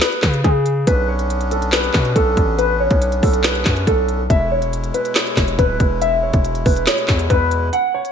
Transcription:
0.01 grand piano B4, snare, clap, closed hi-hat
0.12 closed hi-hat
0.22 808-style bass C#3, kick, snare, clap, closed hi-hat
0.34 closed hi-hat
0.44 808-style bass C#3, grand piano G#4, kick, closed hi-hat
0.66 closed hi-hat
0.87 808-style bass B1, accordion B3 C#4 D4, grand piano B4, kick, closed hi-hat
1.09 grand piano C#5
1.19 closed hi-hat
1.30 closed hi-hat
1.41 closed hi-hat
1.51 grand piano A4, closed hi-hat
1.62 closed hi-hat
1.72 grand piano B4, snare, clap, closed hi-hat
1.84 closed hi-hat
1.94 808-style bass B2, kick, snare, clap, closed hi-hat
2.05 closed hi-hat
2.16 808-style bass B1, grand piano A4, kick, closed hi-hat
2.37 808-style bass A1, kick, closed hi-hat
2.59 grand piano B4, closed hi-hat
2.80 grand piano C#5
2.90 808-style bass B1, kick, closed hi-hat
3.02 closed hi-hat
3.12 closed hi-hat
3.23 808-style bass B1, grand piano A4, kick, open hi-hat
3.34 closed hi-hat
3.44 grand piano B4, snare, clap, closed hi-hat
3.55 closed hi-hat
3.65 808-style bass F#2, kick, snare, clap, closed hi-hat
3.76 closed hi-hat
3.87 808-style bass B1, grand piano A4, kick, closed hi-hat
4.09 closed hi-hat
4.30 808-style bass E1, accordion B2 G#3 E4, grand piano E5, kick, closed hi-hat
4.51 grand piano C#5
4.62 closed hi-hat
4.73 closed hi-hat
4.84 closed hi-hat
4.94 grand piano B4, closed hi-hat
5.05 closed hi-hat
5.15 grand piano C#5, snare, clap, closed hi-hat
5.27 closed hi-hat
5.37 808-style bass E1, kick, snare, clap, closed hi-hat
5.48 closed hi-hat
5.59 808-style bass D1, grand piano B4, kick, closed hi-hat
5.80 808-style bass E1, kick, closed hi-hat
6.01 grand piano E5, closed hi-hat
6.23 grand piano C#5
6.33 808-style bass E1, kick, closed hi-hat
6.45 closed hi-hat
6.55 closed hi-hat
6.66 808-style bass E1, grand piano B4, kick, open hi-hat
6.76 closed hi-hat
6.87 grand piano C#5, snare, clap, closed hi-hat
6.98 closed hi-hat
7.08 808-style bass E2, kick, snare, clap, closed hi-hat
7.19 closed hi-hat
7.30 808-style bass E2, grand piano B4, kick, closed hi-hat
7.51 closed hi-hat
7.73 grand piano F#5, closed hi-hat
7.94 grand piano C#5
8.05 closed hi-hat

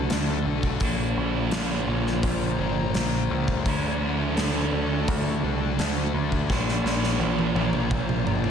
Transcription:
Already playing: overdriven electric guitar D3 F#3 A3 D4, distorted electric guitar A3 D4, ambient pad F#4 A4 D5 A5
0.10 picked electric bass D2, distorted electric guitar D3 A3 D4, snare, open hi-hat
0.45 picked electric bass B1, distorted electric guitar A3 D4
0.63 kick
0.80 picked electric bass A#1, distorted electric guitar A#2 F3 A#3, overdriven electric guitar D3 D4, ambient pad F4 C5 A#5, kick, open hi-hat
1.17 picked electric bass A#1
1.51 picked electric bass A#1, snare, open hi-hat
1.87 picked electric bass A#1, distorted electric guitar F3 A#3
2.07 snare
2.23 picked electric bass A#1, kick, open hi-hat
2.59 picked electric bass G1, distorted electric guitar F3 A#3
2.94 picked electric bass A#1, distorted electric guitar A#2 F3 A#3, snare, open hi-hat
3.30 picked electric bass C#2, distorted electric guitar F3 A#3
3.48 kick
3.66 picked electric bass D2, distorted electric guitar D3 A3 D4, overdriven electric guitar F#3, ambient pad F#4 A4 D5 A5, kick, open hi-hat
4.01 picked electric bass D2
4.36 picked electric bass D2, snare, open hi-hat
4.72 picked electric bass D2, distorted electric guitar A3 D4
5.08 picked electric bass D2, kick, open hi-hat
5.43 picked electric bass C2, distorted electric guitar A3 D4
5.78 picked electric bass D2, distorted electric guitar D3 A3 D4, snare, open hi-hat
6.14 picked electric bass D2, distorted electric guitar A3 D4
6.32 kick
6.49 picked electric bass A#1, distorted electric guitar A#2 F3 A#3, overdriven electric guitar D4, ambient pad F4 C5 A#5, kick, snare
6.69 snare
6.83 picked electric bass A#1, snare
7.04 snare
7.19 picked electric bass A#1, high tom
7.39 high tom
7.55 picked electric bass A#1, distorted electric guitar F3 A#3, high tom
7.73 mid tom
7.91 picked electric bass A#1, kick, mid tom
8.09 mid tom
8.25 picked electric bass G1, distorted electric guitar F3 A#3, mid tom
8.44 mid tom

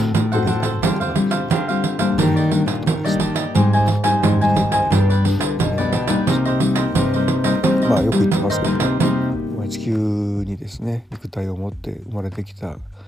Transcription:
Already playing: nylon-string guitar A2 D3 C4 F#4 A4
0.14 nylon-string guitar A2, pandeiro
0.32 nylon-string guitar C4 F#4 A4, cavaquinho A4 C5 F#5, pandeiro
0.47 cavaquinho D4 A4 C5 F#5, pandeiro
0.62 cavaquinho A4 C5 F#5, pandeiro
0.82 nylon-string guitar D3 G3 C4 F4, cavaquinho D4 G4 C5 F5, pandeiro
1.00 cavaquinho G4 C5 F5, pandeiro
1.15 nylon-string guitar G3 C4 F4, muted cavaquinho stroke, pandeiro
1.31 cavaquinho G4 C5 F5, pandeiro
1.50 nylon-string guitar D3, cavaquinho D4 G4 C5 F5, pandeiro
1.68 nylon-string guitar G3 C4 F4, cavaquinho G4 C5 F5, pandeiro
1.84 pandeiro
1.99 nylon-string guitar G3 A#3 D4, cavaquinho G4 C5 F5, pandeiro
2.18 nylon-string guitar D#3, cavaquinho D4 G4 D5 D#5, pandeiro
2.36 cavaquinho G4 D5 D#5, pandeiro
2.51 nylon-string guitar G3 A#3 D4, muted cavaquinho stroke, pandeiro
2.66 nylon-string guitar A#2, pandeiro
2.86 nylon-string guitar A#2 D#3, pandeiro
3.04 nylon-string guitar G3 A#3 D4, cavaquinho G4 D5 D#5, pandeiro
3.19 cavaquinho D4 G4 D5 D#5, pandeiro
3.35 cavaquinho G4 D5 D#5, pandeiro
3.55 nylon-string guitar G#2 G3 C4 D#4, cavaquinho G4 C5 D#5 G#5, pandeiro
3.73 cavaquinho C5 D#5 G#5, pandeiro
3.88 muted cavaquinho stroke, pandeiro
4.04 nylon-string guitar G3 C4 D#4, cavaquinho C5 D#5 G#5, pandeiro
4.23 nylon-string guitar G#2 D#3, cavaquinho G4 C5 D#5 G#5, pandeiro
4.41 nylon-string guitar G3 C4 D#4, cavaquinho C5 D#5 G#5, pandeiro
4.56 pandeiro
4.72 cavaquinho C5 D#5 G#5, pandeiro
4.90 nylon-string guitar G2 G3 B3 D4, cavaquinho D4 G4 B4 D5, pandeiro
5.09 cavaquinho G4 B4 D5, pandeiro
5.24 nylon-string guitar G3 B3 D4, muted cavaquinho stroke, pandeiro
5.39 nylon-string guitar D3, pandeiro
5.59 nylon-string guitar B2 D3, pandeiro
5.78 nylon-string guitar G3 B3 D4, cavaquinho G4 B4 D5, pandeiro
5.92 cavaquinho D4 G4 B4 D5, pandeiro
6.07 nylon-string guitar G3 A#3 D#4, cavaquinho G4 B4 D5, pandeiro
6.27 nylon-string guitar C3, cavaquinho D#4 A#4 C5 D#5, pandeiro
6.45 cavaquinho A#4 C5 D#5, pandeiro
6.60 nylon-string guitar G3 A#3 D#4, muted cavaquinho stroke, pandeiro
6.75 cavaquinho A#4 C5 D#5, pandeiro
6.95 nylon-string guitar G2 C3, cavaquinho D#4 A#4 C5 D#5, pandeiro
7.14 nylon-string guitar G3 A#3 D#4, cavaquinho A#4 C5 D#5, pandeiro
7.28 pandeiro
7.44 nylon-string guitar G3 A#3 D#4, cavaquinho A#4 C5 D#5, pandeiro
7.63 nylon-string guitar C3 G3 A#3 C4 D#4, cavaquinho D#4 A#4 C5 D#5, pandeiro
7.82 cavaquinho A#4 C5 D#5, pandeiro
7.97 muted cavaquinho stroke, pandeiro
8.12 nylon-string guitar G3 A#3 D#4, pandeiro
8.31 nylon-string guitar G2 G3, pandeiro
8.50 nylon-string guitar D#3, cavaquinho A#4 C5 D#5, pandeiro
8.64 nylon-string guitar D3 G3 A#3 D#4, cavaquinho D#4 A#4 C5 D#5, pandeiro
8.80 nylon-string guitar C3, cavaquinho A#4 C5 D#5, pandeiro
9.00 nylon-string guitar C3 G3 A#3 D#4, cavaquinho D#4 A#4 C5 D#5, pandeiro

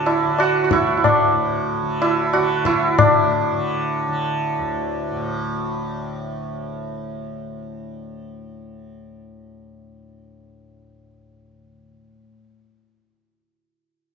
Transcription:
Already playing: tanpura D2 A2 D3, santur D4 F#4
0.06 santur E4, tabla na
0.24 tanpura D3
0.39 santur F#4, tabla na
0.64 santur F#4
0.71 santur E4, tabla ke
0.77 tanpura D2
0.97 santur E4
1.04 santur D4, tabla na, tabla ge
1.31 tanpura A2
1.82 tanpura D3
2.02 santur E4, tabla na
2.33 tanpura D3, santur F#4, tabla na
2.65 santur E4, tabla ke
2.98 santur D4, tabla na, tabla ge
3.53 tanpura D3
4.08 tanpura D3
4.59 tanpura D2
5.11 tanpura A2

